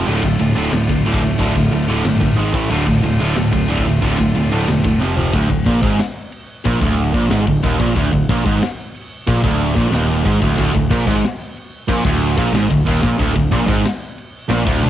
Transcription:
0.06 picked electric bass D1, distorted electric guitar D2 A2 D3 A3 F4, china, crash
0.23 picked electric bass D1, distorted electric guitar D2 A2, kick
0.39 picked electric bass D1, distorted electric guitar D2 A2, china
0.55 picked electric bass D1, distorted electric guitar D2 A2 D3 A3 F4
0.72 picked electric bass D1, distorted electric guitar D2 A2, snare, china
0.89 distorted electric guitar D2 A2, kick
1.05 picked electric bass D1, distorted electric guitar D2 A2 D3, china
1.14 kick
1.23 distorted electric guitar D2 A2
1.39 picked electric bass D1, distorted electric guitar D2 A2 D3 A3 F4, kick, china
1.55 picked electric bass D1, distorted electric guitar D2 A2, kick
1.72 picked electric bass D1, distorted electric guitar D2 A2, china
1.87 picked electric bass D1, distorted electric guitar D2 A2 D3 A3 F4
2.05 picked electric bass G1, distorted electric guitar D2 A2, snare, china
2.21 distorted electric guitar D2 A2, kick
2.38 picked electric bass G#1, distorted electric guitar G#2 D#3 G#3, china
2.54 picked electric bass A1, distorted electric guitar A2 E3 A3, kick
2.70 picked electric bass D1, distorted electric guitar D2 A2 D3 A3 F4, china
2.87 picked electric bass D1, distorted electric guitar D2 A2, kick
3.03 picked electric bass D1, distorted electric guitar D2 A2, china
3.19 picked electric bass D1, distorted electric guitar D2 A2 D3 A3 F4
3.36 picked electric bass D1, distorted electric guitar D2 A2, snare, china
3.53 distorted electric guitar D2 A2, kick
3.68 picked electric bass D1, distorted electric guitar D2 A2 D3, china
3.77 kick
3.86 distorted electric guitar D2 A2
4.02 picked electric bass D1, distorted electric guitar D2 A2 D3 A3 F4, kick, china
4.19 picked electric bass D1, distorted electric guitar D2 A2, kick
4.35 picked electric bass D1, distorted electric guitar D2 A2, china
4.51 picked electric bass D1, distorted electric guitar D2 A2 D3 A3 F4
4.68 picked electric bass E1, distorted electric guitar D2 A2, snare, china
4.84 distorted electric guitar D2 A2, kick
4.99 picked electric bass F1, distorted electric guitar F2 C3 F3, snare
5.16 picked electric bass F1, distorted electric guitar F2 C3 F3, floor tom
5.33 picked electric bass D1, distorted electric guitar D2, kick, crash
5.50 picked electric bass D1, distorted electric guitar D2, kick
5.66 picked electric bass A#1, distorted electric guitar A#2, kick, crash
5.82 picked electric bass G#1, distorted electric guitar G#2, kick
5.99 snare, crash
6.32 crash
6.65 picked electric bass A#1, distorted electric guitar A#2, kick, crash
6.81 picked electric bass D1, distorted electric guitar D2, kick
6.97 crash
7.14 picked electric bass A#1, distorted electric guitar A#2, kick
7.30 picked electric bass G#1, distorted electric guitar G#2, snare, crash
7.46 picked electric bass D1, distorted electric guitar D2, kick
7.63 picked electric bass D#1, distorted electric guitar D#2, kick, crash
7.79 picked electric bass A#1, distorted electric guitar A#2, kick
7.95 picked electric bass D1, distorted electric guitar D2, kick, crash
8.12 picked electric bass D1, distorted electric guitar D2, kick
8.29 picked electric bass A#1, distorted electric guitar A#2, kick, crash
8.46 picked electric bass G#1, distorted electric guitar G#2, kick
8.62 snare, crash
8.95 crash
9.27 picked electric bass A#1, distorted electric guitar A#2, kick, crash
9.44 picked electric bass D1, distorted electric guitar D2, kick
9.61 crash
9.76 picked electric bass A#1, distorted electric guitar A#2, kick
9.93 picked electric bass D#1, distorted electric guitar D#2, snare, crash
10.25 picked electric bass G#1, distorted electric guitar G#2, kick, crash
10.42 picked electric bass D1, distorted electric guitar D2, kick
10.58 picked electric bass D1, distorted electric guitar D2, kick, crash
10.75 picked electric bass D1, distorted electric guitar D2, kick
10.91 picked electric bass A#1, distorted electric guitar A#2, kick, crash
11.07 picked electric bass G#1, distorted electric guitar G#2, kick
11.24 snare, crash
11.57 crash
11.89 picked electric bass A#1, distorted electric guitar A#2, kick, crash
12.05 picked electric bass D1, distorted electric guitar D2, kick
12.22 crash
12.38 picked electric bass A#1, distorted electric guitar A#2, kick
12.53 picked electric bass G#1, distorted electric guitar G#2, snare, crash
12.71 picked electric bass D1, distorted electric guitar D2, kick
12.87 picked electric bass D#1, distorted electric guitar D#2, kick, crash
13.03 picked electric bass A#1, distorted electric guitar A#2, kick
13.19 picked electric bass D1, distorted electric guitar D2, kick, crash
13.36 picked electric bass D1, distorted electric guitar D2, kick
13.52 picked electric bass A#1, distorted electric guitar A#2, kick, crash
13.68 picked electric bass G#1, distorted electric guitar G#2, kick
13.85 snare, crash
14.18 crash
14.50 picked electric bass A#1, distorted electric guitar A#2, snare
14.66 picked electric bass D1, distorted electric guitar D2, kick
14.83 high tom

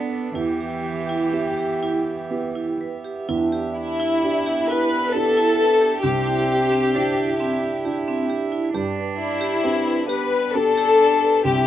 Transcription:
Already playing: cello B3, upright piano B3 D4 A4, harmonium B3 A4 D5, violin section D4
0.10 vibraphone B4
0.34 upright piano E2, cello E3, vibraphone E4, violin section G4, harmonium G4 E5
0.60 vibraphone G4
1.09 vibraphone E4
1.32 upright piano B3 E4 G4, vibraphone E5
1.58 vibraphone G4
1.83 vibraphone E4
2.31 upright piano B3 E4 G4, vibraphone B4
2.55 vibraphone E4
2.81 vibraphone B4
3.05 vibraphone G4
3.28 upright piano E2, harmonium D4 G4 E5, vibraphone E4
3.52 vibraphone G4
3.76 violin section E4
4.00 vibraphone E4
4.23 cello B3, upright piano D4 E4 G4, vibraphone D5
4.46 vibraphone G4
4.68 vibraphone E4, violin section B4
5.13 upright piano D4 E4 G4, violin section A4, vibraphone B4
5.37 vibraphone E4
5.59 vibraphone B4
5.81 vibraphone G4
6.03 upright piano C2, vibraphone C4, cello C4, violin section G4
6.26 vibraphone E4
6.72 vibraphone C4
6.95 cello D4, upright piano D4 E4 G4, vibraphone C5
7.17 vibraphone E4
7.39 vibraphone C4, cello E4
7.85 upright piano D4 E4 G4, vibraphone G4
8.08 vibraphone C4
8.30 vibraphone G4
8.52 vibraphone E4
8.74 upright piano G2, cello D4, harmonium D4 G4 D5, vibraphone G4
8.96 vibraphone B4
9.18 violin section E4
9.41 vibraphone G4
9.64 cello C4, upright piano D4 G4 B4, vibraphone G5
9.86 vibraphone B4
10.09 cello B3, vibraphone G4, violin section B4
10.54 upright piano B3 D4 G4, cello D4, violin section A4, vibraphone D5
10.77 vibraphone G4
11.00 vibraphone D5
11.23 vibraphone B4
11.44 upright piano C2, vibraphone C4, cello E4, violin section G4, harmonium E5

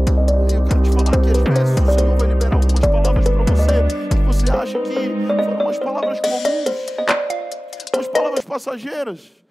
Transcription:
Already playing: string section C3 C4 D#4 G4, kalimba C5
0.07 808-style bass C2, closed hi-hat
0.18 kalimba D#5
0.28 kalimba D5, closed hi-hat
0.49 closed hi-hat
0.71 808-style bass C2, closed hi-hat
0.92 closed hi-hat
0.99 closed hi-hat
1.06 closed hi-hat
1.13 808-style bass C2, kalimba C5, closed hi-hat
1.34 kalimba B4, closed hi-hat
1.46 808-style bass C3
1.56 kalimba C5, closed hi-hat
1.77 808-style bass C2, closed hi-hat
1.88 kalimba D5
1.98 kalimba C5, closed hi-hat
2.19 closed hi-hat
2.41 closed hi-hat
2.52 808-style bass C2
2.62 closed hi-hat
2.69 closed hi-hat
2.76 closed hi-hat
2.83 808-style bass G1, string section G3 B3 D4, kalimba D5, closed hi-hat
3.05 kalimba C5, closed hi-hat
3.16 808-style bass G1
3.26 kalimba B4, closed hi-hat
3.47 808-style bass D2, closed hi-hat
3.59 kalimba D#5
3.68 kalimba D5, closed hi-hat
3.90 closed hi-hat
4.11 808-style bass G1, closed hi-hat
4.32 closed hi-hat
4.39 closed hi-hat
4.47 closed hi-hat
4.54 string section G#3 C4 D#4, kalimba C5
4.75 kalimba B4
4.96 kalimba C5
5.29 kalimba D5
5.39 kalimba D#5
5.60 kalimba D5
5.82 kalimba C5
6.03 kalimba D#5
6.24 kalimba D#5, closed hi-hat, crash
6.45 kalimba D5, synth pluck D#5, closed hi-hat
6.66 kalimba C5, closed hi-hat
6.88 closed hi-hat
6.98 kalimba D#5
7.09 kalimba D5, clap, closed hi-hat
7.30 synth pluck F5, closed hi-hat
7.52 closed hi-hat
7.73 closed hi-hat
7.80 closed hi-hat
7.87 closed hi-hat
7.94 kalimba C5, closed hi-hat
8.15 kalimba B4, synth pluck D#5, closed hi-hat
8.36 kalimba C5, closed hi-hat

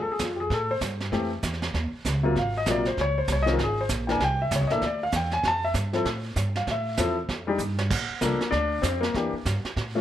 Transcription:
0.02 grand piano A4
0.07 muted upright bass stroke
0.12 grand piano G#4
0.19 upright bass F2, grand piano F4, kick, snare, hi-hat pedal
0.36 grand piano G4 G#4
0.50 upright bass A2, grand piano A4, brush sweep, kick, snare
0.71 grand piano C5
0.81 upright bass G2, kick, snare, hi-hat pedal
1.00 snare
1.12 upright bass F2, grand piano E3 A3 C4 G4, brush sweep, kick, snare
1.43 upright bass E2, kick, snare, hi-hat pedal
1.53 snare
1.62 snare
1.64 snare
1.74 upright bass D#2, brush sweep, kick, snare
1.92 muted upright bass stroke
2.05 upright bass C#2, kick, snare, hi-hat pedal
2.23 grand piano C3 F#3 A#3 F4
2.35 upright bass G#1, grand piano F5, brush sweep, kick, snare
2.58 grand piano D#5
2.66 upright bass A#1, grand piano C3 F#3 A#3 F4, kick, snare, hi-hat pedal
2.71 grand piano D5
2.85 grand piano C5, snare
2.97 upright bass C#2, grand piano C#5, brush sweep, kick, snare
3.18 grand piano C5
3.28 upright bass C2, kick, snare, hi-hat pedal
3.32 grand piano C#5
3.42 grand piano D#3 D#5
3.47 grand piano C4 C#4 F4, snare
3.53 grand piano A#4
3.58 upright bass G#1, brush sweep, kick, snare
3.63 grand piano G#4
3.81 grand piano C5
3.89 upright bass A#1, kick, snare, hi-hat pedal
4.08 grand piano E3 A#3 D4 A#4 G#5, snare
4.20 upright bass C2, grand piano G5, brush sweep, kick, snare
4.42 grand piano E5
4.51 upright bass C#2, kick, snare, hi-hat pedal
4.56 grand piano C#5
4.61 upright bass C2
4.67 upright bass A#1, grand piano E3 A#3 D4 D#5, snare
4.71 grand piano A4 E5
4.82 upright bass D2, brush sweep, kick, snare
4.86 grand piano D5
5.03 grand piano F5
5.12 upright bass E2, kick, snare, hi-hat pedal
5.16 grand piano G5
5.31 grand piano G#5, snare
5.43 upright bass F2, brush sweep, kick, snare
5.48 grand piano A5
5.64 grand piano E5
5.74 upright bass G2, kick, snare, hi-hat pedal
5.93 grand piano F3 C4 E4 A4, snare
6.05 upright bass A2, brush sweep, kick, snare
6.36 upright bass G2, kick, snare, hi-hat pedal
6.56 grand piano F5, snare
6.67 upright bass A2, brush sweep, kick, snare
6.71 grand piano E5
6.97 upright bass E2, grand piano F3 C4 E4 A4, kick, snare, hi-hat pedal
7.29 upright bass F2, brush sweep, kick, snare
7.47 grand piano G3 D4 D#4 G4
7.58 upright bass G2, hi-hat pedal
7.79 snare
7.90 upright bass A#1, brush sweep, kick, snare, crash
8.10 muted upright bass stroke
8.21 upright bass C2, grand piano F3 A#3 D4 A4, kick, snare, hi-hat pedal
8.40 muted upright bass stroke, snare
8.51 upright bass D2, grand piano D4, brush sweep, kick, snare
8.82 upright bass F2, grand piano C4, kick, snare, hi-hat pedal
9.01 grand piano A#3, snare
9.15 upright bass E2, grand piano E3 A#3 D4 G4, brush sweep, kick, snare
9.33 muted upright bass stroke
9.45 upright bass G2, kick, snare, hi-hat pedal
9.64 muted upright bass stroke, snare
9.76 upright bass A2, brush sweep, kick, snare
9.95 grand piano F3 A3 C#4 F4

